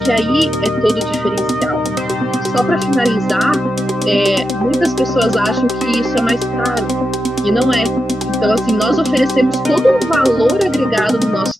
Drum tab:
HH |xx-xxx-xxx-xxx-x|xx-xxx-xxx-xxx-x|xx-xxx-xxx-xxx-x|xx-xxx-xxx-xxx-x|

HH |xx-xxx-xxx-xxx-x|xx-xxx-xxx-xxx-x|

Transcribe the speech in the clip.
que aí é todo o diferencial. E só para finalizar, é, muitas pessoas acham que isso é mais caro e não é. Então, assim, nós oferecemos todo um valor agregado no nosso